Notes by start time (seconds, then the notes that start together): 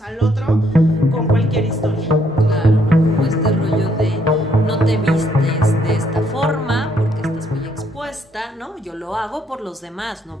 0.21 A2
0.48 A2
0.75 E3
1.02 C#3
1.29 A2
1.56 A2
1.83 A2
2.11 D#3
2.38 A2
2.65 A2
2.92 E3
3.18 C#3
3.45 A2
3.73 A2
4.00 A2
4.27 D#3
4.54 A2
4.81 A2
5.08 E3
5.35 C#3
5.62 A2
5.89 A2
6.16 A2
6.43 D#3
6.70 A2
6.97 A2
7.24 E3
7.51 C#3
7.78 A2
8.05 A3
8.32 A2
8.59 E4